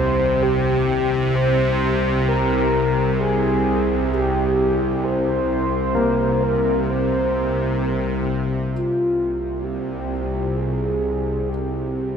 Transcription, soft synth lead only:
Already playing: C5
0.42 G4
1.35 C5
2.28 A#4
3.21 G#4
4.13 G4
5.04 C5
6.43 A#4
6.90 C5
8.73 F4
9.64 G4
10.56 G#4
11.49 G4

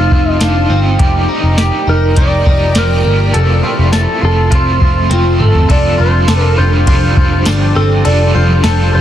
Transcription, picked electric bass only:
0.12 F1
0.41 F1
0.70 G1
1.00 F1
1.43 F1
1.87 F1
2.17 F1
2.46 F1
2.76 F1
3.06 G1
3.35 F1
3.79 F1
4.23 F1
4.52 F1
4.81 F1
5.11 F1
5.40 G1
5.70 F1
6.00 F1
6.28 F1
6.58 F1
6.87 F1
7.17 F1
7.47 G1
7.77 G1
8.06 F1
8.35 F1
8.64 F1
8.94 F1

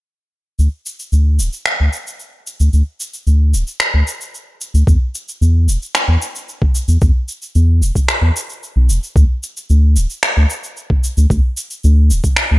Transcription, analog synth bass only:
0.59 D2
1.12 D2
1.39 D1
1.80 D2
2.60 D2
2.73 D2
3.27 D2
3.54 D1
3.94 D2
4.74 D2
4.87 E2
5.41 E2
5.68 E1
6.08 E2
6.88 E2
7.01 E2
7.55 E2
7.82 E1
8.21 E2
8.76 B1
8.89 E1
9.15 D2
9.70 D2
9.97 D1
10.37 D2
11.17 D2
11.31 D2
11.84 D2
12.11 D1
12.51 D2

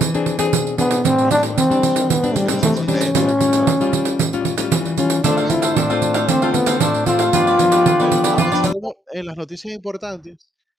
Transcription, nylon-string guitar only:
0.01 E3
0.14 C4 D4 G#4
0.39 C4 D4 G#4
0.53 B2
0.78 C4 D4 G#4
1.04 A2 G3 C4 D4
1.30 G3 C4 D4
1.57 E3
1.70 G3 C4 D4
2.09 A2
2.23 G3 C4 D4
2.48 G3 C4 D4
2.62 E3
2.88 G3 C4 D4
3.15 A2 G3 C#4 F4
3.40 G3 C#4 F4
3.81 G3 C#4 F4
4.20 A2
4.33 G3 C#4 F4
4.58 G3 C#4 F4
4.72 E3
4.98 G3 C#4 F4
5.24 D3 A3 C4 F4
5.50 A3 C4 F4
5.77 A2
5.90 A3 C4 F4
6.29 D3
6.42 A3 C4 F4
6.67 A3 C4 F4
6.81 A2
7.07 A3 C4 F4
7.34 G2 F3 B3 D4
7.59 F3 B3 D4
7.86 D3
8.00 F3 B3 D4
8.39 G2
8.52 F3 B3 D4

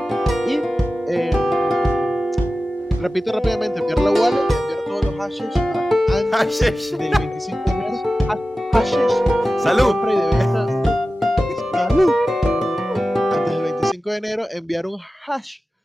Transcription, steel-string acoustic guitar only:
Already playing: G2 G3 F4
0.09 B3 G4
0.26 G2 A#4
0.63 F4
0.79 G2
1.16 B3
1.32 G2 G4
1.52 F4
1.71 F4
1.84 G2
2.38 G2
2.91 G2
3.28 B3
3.44 G2 F4
3.81 B4
3.97 G2 D4
4.15 F4
4.32 G4
4.49 D3 A#4
4.86 D4
5.02 D3
5.39 C4
5.55 D3 F4
5.74 F4
5.91 A4
6.09 D3
6.46 D4
6.63 D3
6.99 F#4
7.16 D3
7.52 C4
7.68 D3 F#4
8.04 A4
8.20 D3
8.57 F#4
8.73 G2 G3 B3 F4 B4 D5
8.92 B4 D5
9.09 F4 G4 A#4
9.27 G2 G4 A#4
9.45 G4
9.63 B3
9.79 C3
10.16 E4
10.32 A#2
10.68 C3
10.84 D3 F5
11.22 F5
11.37 D3 C5
11.58 D5
11.73 F5
11.90 D3 D5
12.07 A#4
12.27 F#4 C5
12.42 E3 D5
12.61 D5
12.78 F#3
12.95 G2 G3 B3 F4
13.15 G4
13.31 B3 F4
13.47 G3 G4
13.83 F4 G4

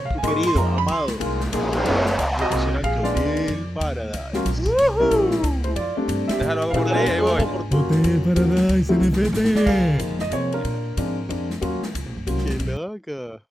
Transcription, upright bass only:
0.10 muted upright bass stroke
0.23 G#2
0.55 F2
0.88 C#2
1.20 C2
1.52 A#1
1.85 F#1
2.17 C#2
2.51 C2
2.83 A#1
3.16 D2
3.47 F2
3.80 D#2
4.13 C#2
4.45 A#1
4.78 C2
5.11 A#1
5.43 C#2
5.76 F2
5.97 muted upright bass stroke
6.08 G2
6.29 muted upright bass stroke
6.41 A2
6.73 A#2
7.06 F2
7.39 G#2
7.72 F#2
8.04 F2
8.36 D#2
8.69 D2
9.00 C2
9.33 A1
9.53 muted upright bass stroke
9.67 C#2
9.99 F2
10.31 C3
10.65 A#2
10.97 G#2
11.29 F2
11.62 D#2
11.82 muted upright bass stroke
11.95 C#2
12.06 A#1
12.17 F#1
12.27 C2
12.59 B1

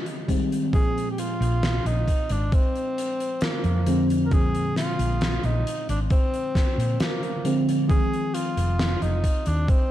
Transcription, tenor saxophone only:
0.74 G#4
1.11 G4
1.19 F4
1.87 D#4
2.32 D4
2.54 C4
3.43 A#3
4.25 A#4
4.33 G#4
4.77 F4
5.45 D#4
5.90 D4
6.11 C4
7.01 A#3
7.89 G#4
8.34 F4
9.02 D#4
9.47 D4
9.69 C4

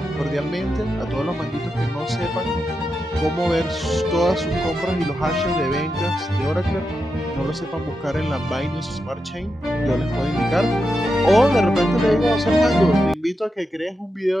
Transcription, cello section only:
0.02 F#3
0.14 D#3
0.37 D3
0.60 C3
0.83 A2
1.07 A#2
1.19 A#2
1.31 A#2
1.42 A#2
1.53 A#2
1.64 A#2
1.75 A#2
1.86 A#2
2.10 A#2
2.22 A#2
2.33 A#2
2.44 D#2
2.55 D#2
2.67 D#2
2.78 D#2
2.89 D#2
3.00 D#2
3.12 D#2
3.25 D#2
3.46 D#2
3.59 D#2
3.69 D#2
3.81 D#2
3.93 D#2
4.05 D#2
4.17 D#2
4.29 D#2
4.41 D#2
4.53 E2
4.65 E2
4.88 E2
5.00 E2
5.13 E2
5.24 F2
5.35 F2
5.48 F2
5.60 F2
5.72 F2
5.84 F2
5.94 G2
6.06 G2
6.29 G2
6.42 G2
6.53 G2
6.66 D#2
6.78 D#2
6.90 D#2
7.01 D#2
7.13 D#2
7.26 D#2
7.36 E2
7.50 E2
7.76 E2
7.89 E2
8.02 E2
8.15 F2
8.26 F2
8.39 F2
8.52 F2
8.64 F2
8.78 F2
8.90 G2
9.16 F2
9.41 D#2
9.65 D3
9.88 D#3
10.12 F3
10.35 G3
10.60 F3
10.72 G3
10.84 A3
11.08 A#3
11.31 G3
11.43 A3
11.55 G3
11.78 F3
12.00 D#3
12.22 D3
12.46 D#3
12.70 F3
12.93 G3

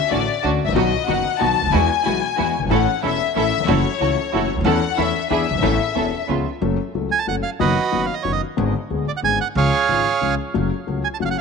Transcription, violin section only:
0.11 D5
0.65 E5
0.76 D#5
1.08 F#5
1.40 A5
1.73 G#5
2.71 F#5
3.04 E5
3.37 E5
3.69 C#5
4.66 F#5
4.98 E5
5.31 E5

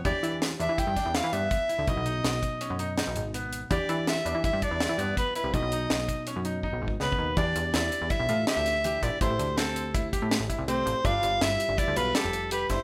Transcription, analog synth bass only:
0.05 E2
0.23 E3
0.60 E2
0.69 E3
0.87 G2
1.06 E2
1.24 E3
1.33 G2
1.78 D2
1.87 B1
1.97 B1
2.24 B1
2.70 F#2
3.07 B1
3.16 G#1
3.71 E2
3.89 E3
4.25 E2
4.35 E3
4.53 G2
4.71 E2
4.89 E3
4.98 G2
5.44 C2
5.53 B1
5.62 B1
5.91 B1
6.36 F#2
6.73 B1
6.82 G#1
7.01 C#2
7.18 D#2
7.37 E2
7.56 E2
7.74 E2
8.02 E2
8.20 B1
8.29 A2
8.57 D2
9.03 A#1
9.21 A1
9.30 A1
9.39 D2
10.22 A2
10.40 A1
10.59 C2
10.86 A1
11.04 G1
11.23 G1
11.41 G1
11.69 G1
11.88 D2
11.97 B1
12.24 F1
12.70 G1

